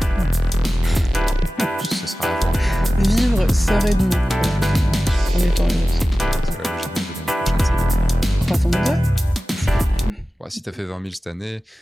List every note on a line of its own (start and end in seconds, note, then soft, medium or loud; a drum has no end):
0.01 0.49 E1 loud
0.01 0.22 D4 medium
0.01 0.22 E4 medium
0.01 0.22 G4 medium
0.01 0.22 B4 loud
0.01 kick loud
0.01 closed hi-hat medium
0.01 shaker soft
0.19 shaker soft
0.33 shaker medium
0.52 1.44 E1 loud
0.52 closed hi-hat medium
0.52 shaker soft
0.65 snare loud
0.65 closed hi-hat medium
0.65 shaker medium
0.84 shaker soft
0.96 kick loud
0.96 snare soft
0.96 shaker medium
1.15 1.31 D4 loud
1.15 1.31 E4 loud
1.15 1.31 G4 loud
1.15 1.31 B4 loud
1.15 closed hi-hat medium
1.15 shaker soft
1.28 closed hi-hat medium
1.28 shaker soft
1.46 shaker soft
1.59 1.80 D4 medium
1.59 1.80 E4 medium
1.59 1.80 G4 medium
1.59 1.80 B4 medium
1.59 snare medium
1.59 closed hi-hat medium
1.59 shaker medium
1.79 shaker soft
1.85 closed hi-hat medium
1.91 snare loud
1.91 closed hi-hat medium
1.91 shaker medium
2.09 shaker soft
2.22 2.50 D4 loud
2.22 2.50 E4 medium
2.22 2.50 G4 medium
2.22 2.50 B4 loud
2.22 shaker medium
2.41 2.70 E1 loud
2.41 closed hi-hat medium
2.41 shaker soft
2.53 2.84 D4 medium
2.53 2.84 E4 medium
2.53 2.84 G4 medium
2.53 2.84 B4 loud
2.53 kick loud
2.53 closed hi-hat medium
2.53 shaker soft
2.73 3.15 E1 loud
2.73 shaker soft
2.85 closed hi-hat soft
2.85 shaker loud
3.04 closed hi-hat medium
3.04 shaker soft
3.17 3.33 G1 loud
3.17 snare loud
3.17 closed hi-hat medium
3.17 shaker medium
3.36 3.79 E1 loud
3.36 shaker soft
3.49 kick loud
3.49 closed hi-hat soft
3.49 shaker medium
3.67 3.84 D4 loud
3.67 3.84 E4 medium
3.67 3.84 G4 medium
3.67 3.84 B4 loud
3.67 shaker soft
3.80 3.96 E1 loud
3.80 closed hi-hat medium
3.80 shaker medium
3.87 closed hi-hat medium
3.92 closed hi-hat soft
3.99 4.42 B1 medium
3.99 shaker soft
4.11 4.28 D4 medium
4.11 4.28 E4 medium
4.11 4.28 G4 medium
4.11 4.28 B4 medium
4.11 kick medium
4.11 closed hi-hat medium
4.11 shaker medium
4.30 4.58 D4 medium
4.30 4.58 E4 medium
4.30 4.58 G4 medium
4.30 4.58 A4 loud
4.30 snare soft
4.30 closed hi-hat medium
4.30 shaker soft
4.43 5.05 G1 medium
4.43 snare medium
4.43 closed hi-hat medium
4.43 shaker medium
4.62 5.04 D4 medium
4.62 5.04 E4 medium
4.62 5.04 G4 medium
4.62 5.04 B4 medium
4.62 snare medium
4.62 shaker soft
4.75 kick loud
4.75 snare medium
4.75 closed hi-hat soft
4.75 shaker medium
4.93 snare medium
4.93 closed hi-hat medium
4.93 shaker soft
5.07 5.54 E1 loud
5.07 5.28 D4 medium
5.07 5.28 E4 medium
5.07 5.28 G4 medium
5.07 5.28 B4 loud
5.07 kick loud
5.07 closed hi-hat medium
5.07 crash medium
5.07 shaker medium
5.26 shaker soft
5.39 shaker medium
5.56 6.49 E1 loud
5.56 closed hi-hat medium
5.56 shaker soft
5.69 snare loud
5.69 closed hi-hat medium
5.69 shaker medium
5.88 shaker soft
6.00 kick loud
6.00 snare soft
6.00 shaker medium
6.12 snare soft
6.20 6.36 D4 loud
6.20 6.36 E4 medium
6.20 6.36 G4 medium
6.20 6.36 B4 loud
6.20 snare soft
6.20 closed hi-hat medium
6.20 shaker soft
6.33 closed hi-hat medium
6.33 shaker soft
6.51 shaker soft
6.65 6.85 D4 medium
6.65 6.85 E4 medium
6.65 6.85 G4 medium
6.65 6.85 B4 medium
6.65 snare medium
6.65 closed hi-hat medium
6.65 shaker loud
6.83 closed hi-hat medium
6.83 shaker soft
6.95 snare loud
6.95 closed hi-hat medium
6.95 shaker soft
7.15 shaker soft
7.28 7.55 D4 medium
7.28 7.55 E4 medium
7.28 7.55 G4 medium
7.28 7.55 B4 loud
7.28 shaker loud
7.46 7.75 E1 loud
7.46 closed hi-hat medium
7.46 shaker soft
7.59 7.89 D4 medium
7.59 7.89 E4 medium
7.59 7.89 G4 medium
7.59 7.89 B4 loud
7.59 kick loud
7.59 closed hi-hat medium
7.59 shaker medium
7.78 8.21 E1 loud
7.78 shaker soft
7.90 shaker medium
8.09 closed hi-hat medium
8.09 shaker soft
8.23 8.38 G1 loud
8.23 snare loud
8.23 closed hi-hat medium
8.23 shaker medium
8.41 9.33 E1 medium
8.41 shaker soft
8.48 snare soft
8.54 kick loud
8.54 shaker loud
8.72 8.89 D4 loud
8.72 8.89 E4 medium
8.72 8.89 G4 medium
8.72 8.89 B4 loud
8.72 closed hi-hat medium
8.72 shaker soft
8.86 closed hi-hat medium
8.86 shaker medium
9.04 shaker soft
9.18 closed hi-hat medium
9.18 shaker loud
9.36 snare soft
9.36 closed hi-hat medium
9.36 shaker soft
9.49 snare loud
9.49 closed hi-hat medium
9.49 shaker medium
9.67 10.10 E1 loud
9.67 9.84 D4 medium
9.67 9.84 E4 medium
9.67 9.84 G4 medium
9.67 9.84 D5 loud
9.67 shaker soft
9.80 kick loud
9.80 shaker medium
9.99 closed hi-hat medium
9.99 shaker soft